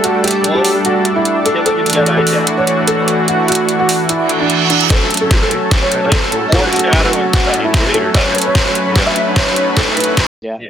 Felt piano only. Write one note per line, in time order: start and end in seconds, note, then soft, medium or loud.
0.04 0.18 F#4 medium
0.24 0.44 G4 medium
0.55 0.75 G4 medium
0.85 1.05 F#4 medium
1.16 1.36 E4 medium
1.46 1.59 A4 medium
1.66 1.86 A4 medium
1.97 2.10 A4 medium
2.17 2.44 A4 medium
2.58 2.78 C#5 medium
2.88 3.15 A4 medium
3.28 3.42 F#4 medium
3.48 3.69 F#4 medium
3.79 4.00 F#4 medium
4.09 4.29 E4 medium
4.40 4.60 D4 medium
4.70 4.84 D4 medium
4.90 5.11 A4 medium
5.21 5.34 A4 medium
5.41 5.68 A4 medium
5.82 6.02 C#5 medium
6.12 6.39 A4 medium
6.52 6.66 F#4 medium
6.73 6.93 F#4 medium
7.04 7.24 F#4 medium
7.33 7.54 F#4 medium
7.64 7.85 E4 medium
7.94 8.08 A4 medium
8.15 8.35 C#5 medium
8.45 8.59 C#5 medium
8.66 8.92 C#5 medium
9.06 9.27 E5 medium
9.36 9.64 C#5 medium
9.77 9.91 A4 medium
9.97 10.17 B4 medium